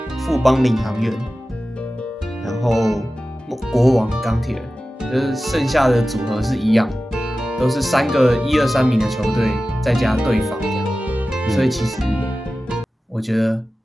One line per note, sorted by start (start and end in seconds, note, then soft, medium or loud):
0.06 0.53 C2 medium
0.06 0.54 C3 soft
0.06 0.53 D#4 medium
0.11 0.54 C4 medium
0.32 0.54 C4 soft
0.32 0.54 D#4 soft
0.32 0.55 G4 soft
0.55 0.78 A#3 soft
0.55 0.94 C4 soft
0.55 0.77 D4 medium
0.55 0.94 D#4 soft
0.55 0.95 G4 soft
0.77 1.10 G2 medium
0.77 1.25 G3 soft
0.77 1.29 G3 soft
0.77 0.84 C4 medium
0.85 0.93 C4 soft
0.95 1.00 C4 soft
1.01 1.09 C4 soft
1.01 1.25 C4 soft
1.01 1.25 D#4 soft
1.01 1.25 G4 soft
1.11 1.18 C4 soft
1.20 1.26 C4 soft
1.26 1.34 F2 medium
1.26 1.45 C4 soft
1.26 1.45 D#4 soft
1.26 1.45 G4 soft
1.50 1.96 A#1 medium
1.50 1.97 A#3 soft
1.76 1.97 A#4 soft
1.76 1.97 C5 soft
1.76 1.97 D5 soft
1.98 2.37 A#4 soft
1.98 2.37 C5 soft
1.98 2.37 D5 soft
2.21 2.52 F2 medium
2.21 2.68 F3 soft
2.21 2.66 D4 soft
2.21 2.71 F4 medium
2.47 2.69 A#4 soft
2.47 2.69 C5 soft
2.47 2.70 D5 soft
2.68 2.76 D2 medium
2.68 2.91 F4 medium
2.68 2.92 A4 medium
2.68 2.88 A#4 soft
2.68 2.88 C5 soft
2.68 2.89 D5 soft
2.91 3.37 D#2 medium
2.91 3.38 D#3 soft
3.16 3.38 D#4 soft
3.16 3.38 F4 soft
3.16 3.39 G4 soft
3.39 3.77 D#4 soft
3.39 3.77 F4 soft
3.39 3.77 G4 soft
3.61 3.92 A#1 medium
3.61 4.07 A#3 medium
3.61 4.05 G4 soft
3.61 4.05 A#4 medium
3.86 4.07 D#4 soft
3.86 4.07 F4 soft
3.86 4.08 G4 soft
4.07 4.16 D#2 medium
4.07 4.26 D#4 soft
4.07 4.26 F4 soft
4.07 4.27 G4 soft
4.07 4.29 A#4 medium
4.11 4.31 D5 medium
4.30 4.75 D2 medium
4.30 4.76 D3 soft
4.53 4.76 C4 soft
4.53 4.77 D4 soft
4.53 4.77 F#4 soft
4.77 5.14 C4 soft
4.77 5.15 D4 soft
4.77 5.15 F#4 soft
4.98 5.31 A1 medium
4.98 5.45 A3 soft
4.98 5.42 D4 soft
4.98 5.43 F#4 medium
5.23 5.46 C4 soft
5.23 5.47 D4 soft
5.23 5.47 F#4 soft
5.42 5.63 F#4 medium
5.42 5.68 A4 medium
5.47 5.54 G#1 medium
5.47 5.65 C4 soft
5.47 5.66 D4 soft
5.47 5.66 F#4 soft
5.64 6.58 D4 medium
5.64 5.74 G4 medium
5.70 6.16 G1 medium
5.70 6.16 G3 soft
5.75 5.80 G4 soft
5.82 5.87 G4 soft
5.89 5.94 G4 soft
5.95 6.16 D4 soft
5.95 6.03 G4 soft
5.95 6.17 G4 soft
5.95 6.17 A#4 soft
6.04 6.10 G4 soft
6.11 6.17 G4 soft
6.17 6.55 D4 soft
6.17 6.56 G4 soft
6.17 6.26 G4 soft
6.17 6.56 A#4 soft
6.27 6.34 G4 medium
6.36 6.42 G4 soft
6.40 6.71 D2 medium
6.40 6.87 D3 soft
6.40 6.51 G4 medium
6.67 6.88 D4 soft
6.67 6.88 G4 soft
6.67 6.89 A#4 soft
6.88 6.96 G1 medium
6.88 7.07 D4 soft
6.88 7.07 G4 soft
6.88 7.07 A#4 soft
7.11 7.42 A#1 medium
7.11 7.58 A#3 medium
7.11 7.35 F4 medium
7.11 7.35 A4 medium
7.36 7.78 F4 medium
7.36 7.59 F4 soft
7.36 7.79 A#4 medium
7.36 7.59 A#4 soft
7.36 7.59 D5 medium
7.58 7.66 F2 medium
7.58 7.97 A4 soft
7.58 7.98 A#4 soft
7.58 7.98 D5 soft
7.81 8.12 F2 medium
7.81 8.29 F3 medium
7.81 8.06 A4 medium
7.81 8.06 C5 medium
8.06 8.43 F4 soft
8.06 8.29 A#4 soft
8.06 8.50 A#4 medium
8.06 8.30 D5 soft
8.06 8.53 D5 medium
8.29 8.44 A#1 medium
8.29 8.48 A4 soft
8.29 8.48 A#4 soft
8.29 8.49 D5 medium
8.52 8.83 A1 medium
8.52 8.98 A3 medium
8.52 8.96 C5 medium
8.52 8.97 D#5 medium
8.78 9.00 F4 soft
8.78 9.00 A4 soft
8.78 9.00 D#5 medium
9.00 9.07 C2 medium
9.00 9.38 F4 soft
9.00 9.38 A4 soft
9.00 9.22 A4 medium
9.00 9.21 C5 medium
9.00 9.38 D#5 medium
9.22 9.53 C2 medium
9.22 9.68 A3 medium
9.22 9.72 F4 medium
9.22 9.71 A4 medium
9.47 9.67 F4 soft
9.47 9.68 A4 soft
9.47 9.69 D#5 soft
9.68 9.83 B1 medium
9.68 9.86 F4 soft
9.68 9.87 A4 soft
9.68 9.87 D#5 soft
9.90 10.21 C2 medium
9.90 10.14 C4 medium
9.90 10.38 C4 medium
9.95 10.18 F4 medium
10.16 10.58 D#4 medium
10.16 10.59 G4 medium
10.16 10.37 A#4 medium
10.16 10.37 C5 soft
10.16 10.38 D#5 medium
10.37 10.45 G2 medium
10.37 10.75 A#4 soft
10.37 10.76 C5 soft
10.37 10.77 D#5 soft
10.60 10.91 G2 medium
10.60 11.06 G3 medium
10.60 10.83 D#4 medium
10.60 10.84 A4 medium
10.84 11.28 G4 medium
10.84 11.07 A#4 soft
10.84 11.31 A#4 medium
10.84 11.07 C5 soft
10.84 11.07 D#5 soft
11.07 11.22 C2 medium
11.07 11.26 A#4 soft
11.07 11.26 C5 soft
11.07 11.26 D#5 medium
11.28 11.59 F2 medium
11.28 11.75 F3 medium
11.28 11.73 A4 medium
11.28 11.78 C5 medium
11.51 11.73 F4 soft
11.51 11.73 A4 soft
11.51 11.74 C5 medium
11.74 11.83 C2 medium
11.74 12.13 F4 soft
11.74 11.91 F4 medium
11.74 12.14 A4 soft
11.74 12.14 C5 soft
11.78 11.92 A4 medium
11.92 11.99 D#4 soft
11.92 12.00 G4 medium
11.97 12.30 C2 medium
11.97 12.45 C3 medium
11.97 12.50 C4 medium
11.97 12.50 F4 medium
12.21 12.44 F4 soft
12.21 12.44 A4 soft
12.21 12.44 C5 soft
12.45 12.61 C2 medium
12.45 12.64 F4 soft
12.45 12.64 A4 soft
12.45 12.65 C5 soft
12.67 12.84 A#1 medium
12.67 12.84 A#3 medium
12.67 12.81 F4 medium
12.67 12.77 A#4 medium